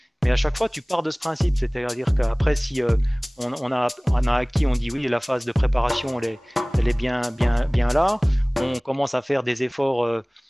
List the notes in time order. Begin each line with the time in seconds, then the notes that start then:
0.23 kick, cabasa
0.56 cabasa
0.74 cabasa
0.90 cabasa
1.23 cabasa
1.41 kick, cabasa
1.56 cabasa
1.89 cabasa
2.07 kick, cabasa
2.23 cabasa
2.40 kick
2.56 cabasa
2.75 cabasa
2.89 kick, cabasa
3.23 cabasa
3.41 cabasa
3.56 cabasa
3.89 cabasa
4.07 kick, cabasa
4.23 cabasa
4.56 kick, cabasa
4.75 cabasa
4.90 cabasa
5.23 cabasa
5.41 cabasa
5.56 kick, cabasa
5.90 darbuka ka, darbuka tek, cabasa
6.08 cabasa
6.23 cabasa
6.56 darbuka ka, darbuka tek, cabasa
6.74 kick, cabasa
6.90 cabasa
7.23 cabasa
7.41 kick, darbuka ka, cabasa
7.57 cabasa
7.74 kick
7.90 cabasa
8.08 cabasa
8.23 kick, cabasa
8.56 darbuka ka, darbuka tek, cabasa
8.75 cabasa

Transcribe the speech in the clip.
mais à chaque fois tu pars de ce principe. C'est-à-dire qu'après, si on, on, a, on a acquis, on dit oui, la phase de préparation, elle est, elle est bien, bien, bien là. On commence à faire des efforts